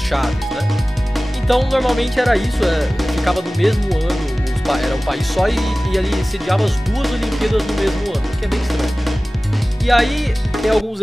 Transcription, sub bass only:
Already playing: B1
0.60 G#2
0.79 G#1
2.53 B1
3.55 G#2
3.73 G#1
5.48 B1
6.49 G#2
6.68 G#1
8.42 B1
9.44 G#2
9.62 G#1

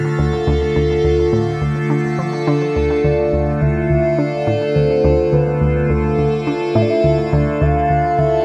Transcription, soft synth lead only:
3.04 D5
3.62 E5
4.18 D5
4.68 D5
4.75 C5
5.33 B4
5.90 A4
6.75 E5
6.82 D5
6.90 E5
7.33 D5
7.61 F5
8.19 E5

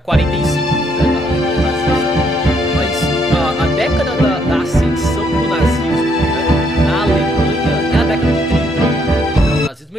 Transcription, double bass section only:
0.14 D2
0.43 D2
0.71 D2
1.00 D2
1.29 D2
1.58 D2
1.87 D2
2.16 D2
2.44 D2
2.74 D2
3.03 D2
3.31 D2
3.61 D2
3.90 D2
4.18 D2
4.46 D2
4.75 D2
5.03 D2
5.33 D2
5.62 D2
5.90 D2
6.20 D2
6.49 D2
6.77 D2
7.06 D2
7.36 D2
7.64 D2
7.93 D2
8.22 D2
8.51 D2
8.80 D2
9.10 D2
9.38 D2

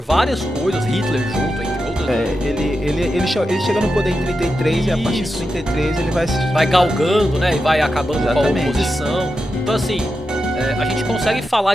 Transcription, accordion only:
0.72 F#5
1.02 A5
1.32 G5
1.78 F5
3.19 G5
3.49 A#5
3.81 A5
4.26 F5
5.66 F5
5.96 A5
6.28 G5
6.73 F5
8.13 F#5
8.43 A5
8.59 G5
8.75 F#5
10.28 F#5
11.21 G5

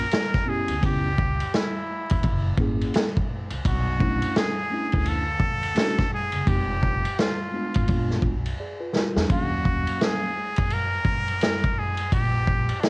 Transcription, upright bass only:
0.69 D2
0.83 C#2
2.12 E2
2.24 F#1
2.58 G#1
3.51 C2
3.65 B1
4.94 D2
6.33 F#1
6.47 F1
7.76 G#1
7.89 A#1
8.23 B1
9.16 E2
9.30 D#2
10.58 F#2
11.05 F#2
12.12 A#1

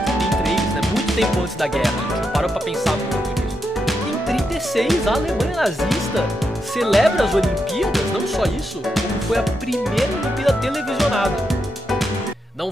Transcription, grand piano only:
0.06 B3 F#4 G4 A4 C#5
0.31 C#4 E4 F#4 A4 E5
1.21 C#4 E4 F#4 A4 B4
1.72 B3 D4 A4 C#5
2.09 A3 C#4 G4 B4
2.74 A3 C#4 G4 B4
3.11 A3 F#4 G4 B4
3.75 A3 F#4 G4 B4
4.26 A3 F#4 G4 C#5
4.77 A3 E4 F#4 C#5
5.28 A3 E4 F#4 C#5
5.78 B3 D4 A4 C#5
6.16 A3 C#4 G4 B4
6.80 A3 C#4 G4 A4
7.18 A3 F#4 G4 B4
7.82 A3 F#4 G4 B4
8.33 A3 F#4 G4 C#5
8.84 A3 E4 F#4 C#5
9.35 A3 E4 F#4 C#5
9.85 B3 D4 A4 C#5
10.23 B3 G4 A4 C#5
10.87 B3 G4 A4 C#5
11.24 A3 F#4 G4 B4
11.89 A3 F#4 G4 B4

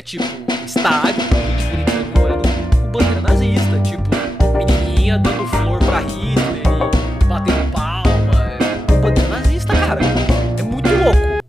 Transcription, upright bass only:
1.32 A#1
1.73 D#2
2.02 muted upright bass stroke
2.16 D2
2.44 F2
2.72 A#2
3.01 F2
3.28 G2
3.98 G1
4.27 muted upright bass stroke
4.40 A#1
4.69 D2
4.97 G2
5.25 A#2
5.53 G#1
5.81 G1
6.22 C2
6.51 muted upright bass stroke
6.65 A#1
6.93 A#1
7.21 G2
7.48 C#2
7.76 A1
8.05 G#1
8.46 D2
8.74 muted upright bass stroke
8.89 C2
9.17 D#2
9.45 G#2
9.73 D#2
10.00 B1
10.29 A#1
10.71 C2
11.13 D2

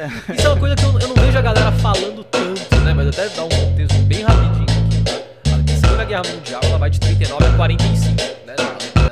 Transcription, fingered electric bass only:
0.39 F1
0.78 G1
1.17 A1
1.56 A1
2.73 D2
3.52 F1
3.90 G1
4.29 A1
4.68 A1
5.46 D2
6.63 F1
7.02 G1
7.40 A1
7.79 A1
8.97 D2

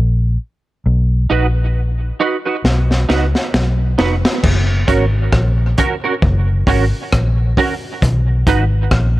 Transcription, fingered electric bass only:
Already playing: A#1
0.86 B1
1.31 A#1
2.64 B1
3.10 C#2
3.54 B1
3.99 F1
4.44 F#1
4.88 G#1
5.33 A#1
6.23 F#1
6.67 G#1
7.13 A#1
8.03 B1
8.47 G#1
8.92 A#1

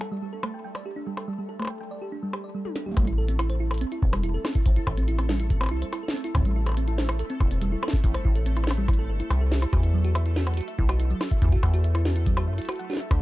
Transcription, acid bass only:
2.97 A1
4.02 E1
4.66 A1
4.87 A1
5.71 C2
6.35 A1
7.40 E1
8.04 A1
8.25 A1
9.09 G1
9.31 C2
9.73 E2
10.79 B1
11.42 E2
11.63 E2
12.47 F#2
13.11 D2

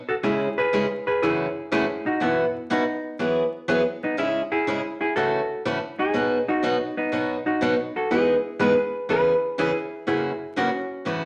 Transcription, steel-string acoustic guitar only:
0.23 C#3 G#3 C#4 E4 G#4
0.73 C#3 G#3 C#4 E4 G#4
1.23 F#2 C#3 E3 A3 C#4 F#4
1.72 F#2 C#3 E3 A3 C#4 F#4
2.20 F#2 B2 E3 B3 E4 F#4
2.70 F#2 B2 E3 B3 E4 F#4
3.19 E3 F#3 B3 E4 G#4
3.68 E3 F#3 B3 E4 G#4
4.17 C#3 G#3 C#4 E4 G#4
4.67 C#3 G#3 C#4 E4 G#4
5.16 C#3 E3 A3 C#4 F#4
5.65 C#3 E3 A3 C#4 F#4
6.14 B2 F#3 B3 D#4 F#4
6.63 B2 F#3 B3 D#4 F#4
7.12 B2 F#3 B3 D#4 F#4
7.61 B2 F#3 B3 D#4 F#4
8.11 E3 G#3 B3 D#4 G#4
8.59 E3 G#3 B3 D#4 G#4
9.09 C#3 E3 B3 C#4 G#4
9.58 C#3 E3 B3 C#4 G#4
10.07 F#2 C#3 E3 A#3 C#4 F#4
10.56 F#2 C#3 E3 A#3 C#4 F#4
11.05 F#2 C#3 E3 A3 C#4 F#4

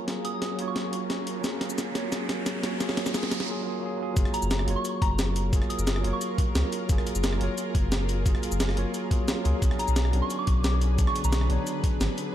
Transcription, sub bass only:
4.17 F#1
4.42 F#1
4.67 F#1
5.02 F#1
5.53 F#1
5.78 F#1
6.04 F#1
6.55 C#2
6.89 F#1
7.15 F#1
7.41 F#1
7.75 F#1
8.26 F#1
8.51 F#1
8.77 F#1
9.45 C#2
9.62 B1
9.88 B1
10.13 B1
10.47 B1
10.99 B1
11.24 B1
11.50 B1
12.00 G#1

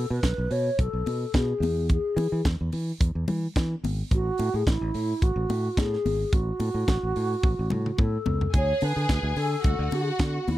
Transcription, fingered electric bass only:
0.10 B2
0.23 B1
0.38 B1
0.51 B2
0.79 B1
0.93 B1
1.06 B2
1.34 B2
1.60 E2
2.17 E3
2.32 E3
2.45 E2
2.61 E2
2.73 E3
3.00 E2
3.15 E2
3.28 E3
3.56 E3
3.84 G#1
4.11 A1
4.39 A2
4.54 A2
4.67 A1
4.81 A1
4.95 A2
5.22 A1
5.36 A1
5.49 A2
5.77 A2
6.05 G#1
6.33 A1
6.60 A2
6.74 A2
6.88 A1
7.03 A1
7.16 A2
7.43 A1
7.59 A1
7.73 A2
7.99 A2
8.27 C#2
8.54 D2
8.82 D3
8.96 D3
9.09 D2
9.23 D2
9.36 D3
9.64 D2
9.79 D2
9.92 D3
10.20 D3
10.48 D#2

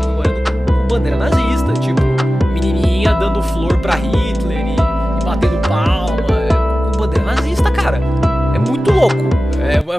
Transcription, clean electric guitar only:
Already playing: B5
0.24 C5
1.11 E5
1.32 B5
1.97 G4
2.84 E5
3.05 B5
3.70 C5
4.56 G5
4.78 B5
5.43 C5
6.29 G5
6.51 B5
7.15 C5
8.02 E5
8.23 B5
8.88 G4
9.74 E5

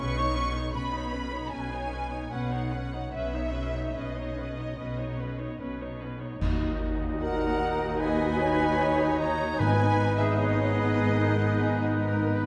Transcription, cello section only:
0.00 B2
0.75 B2
1.53 B2
2.32 B2
3.14 B2
3.96 B2
4.79 B2
5.60 B2
6.42 D#2
9.61 G#2

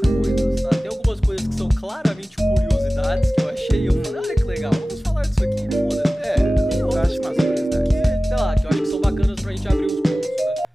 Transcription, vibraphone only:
0.05 A#4
0.28 C5
2.39 D#5
2.71 C#5
3.17 C5
3.61 A#4
4.05 G#4
4.28 A#4
5.40 C5
5.73 D5
6.39 D#5
6.72 C5
7.38 D5
7.91 D#5
10.05 B4
10.25 C5
10.39 D#5
10.58 F5

